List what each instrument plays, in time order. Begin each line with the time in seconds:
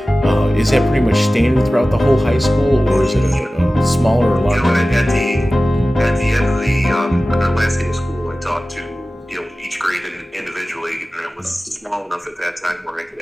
0.07 fingered electric bass G1, upright piano G#4 F5
0.22 fingered electric bass G#1, upright piano G#3 C4 D#4 B4
0.29 upright piano C5
0.67 upright piano G#3 C4 D#4 E4
0.73 upright piano F4
0.96 fingered electric bass A#1
1.11 fingered electric bass G#2, upright piano G#3 C4 D#4 C5
1.39 fingered electric bass D#2
1.56 fingered electric bass C2, upright piano G#3 C4 D#4 C5
1.82 fingered electric bass F1
1.91 fingered electric bass G1
1.99 fingered electric bass G#1, upright piano G#3 C4 D#4 C5
2.26 fingered electric bass D#2
2.42 fingered electric bass G1, upright piano G#3 C4 D#4 C5
2.70 fingered electric bass G#1
2.86 upright piano G#3 C4 D#4 C5
3.14 fingered electric bass C2
3.32 upright piano C5 G#5
3.58 fingered electric bass F2, upright piano D#4 C5
3.66 fingered electric bass G1
3.74 fingered electric bass F1, upright piano G#3 C4 F4 C5
4.20 upright piano G#3 C4 F4 C5
4.46 fingered electric bass G#1
4.63 fingered electric bass F2, upright piano G#3 C4 F4 C5
4.90 fingered electric bass C2
5.06 fingered electric bass G#1, upright piano G3 C4 F4 G4
5.12 upright piano G#3
5.35 fingered electric bass F1
5.42 fingered electric bass G1
5.51 fingered electric bass F1, upright piano G#3 C4 F4 C5
5.78 fingered electric bass C2
5.95 fingered electric bass G1, upright piano G#3 C4 F4 C5
6.22 fingered electric bass G#1
6.39 upright piano G#3 C4 F4 C5
6.67 fingered electric bass C2
6.83 upright piano G3 C4 F4 C5
6.89 upright piano G#3
7.11 fingered electric bass F2
7.19 fingered electric bass G1
7.26 fingered electric bass F1, upright piano G#3 C4 F4
7.30 upright piano C5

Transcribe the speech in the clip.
Uh, is that pretty much standard throughout the whole high school, or is it a, a smaller or larger? You know, at, the at the end of the, um, the last day of school, I talked to you know each grade individually, and it was small enough at that time where I could